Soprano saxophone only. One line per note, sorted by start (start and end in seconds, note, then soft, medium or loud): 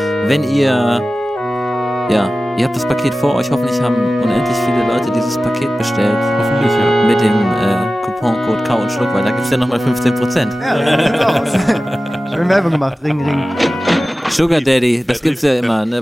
0.00 0.27 B4 soft
0.25 0.64 C#5 soft
0.63 1.02 D#5 medium
1.00 1.38 C#5 soft
1.37 1.75 B4 soft
1.73 2.11 A#4 soft
2.10 2.54 G#4 soft
2.78 3.14 B4 medium
3.13 3.50 C#5 medium
3.48 4.30 D#5 soft
4.28 4.67 F#4 medium
4.66 5.05 G#4 medium
5.04 5.44 A#4 medium
5.42 5.80 B4 soft
5.81 7.47 C#5 medium
7.45 7.84 D#5 medium
7.83 8.20 C#5 medium
8.22 8.61 B4 soft
8.59 9.02 A#4 soft
9.01 9.51 B4 soft
9.78 10.64 D#5 soft
10.63 12.73 F5 soft
13.15 13.56 A#4 medium
13.54 13.96 B4 medium
13.94 14.06 C#5 medium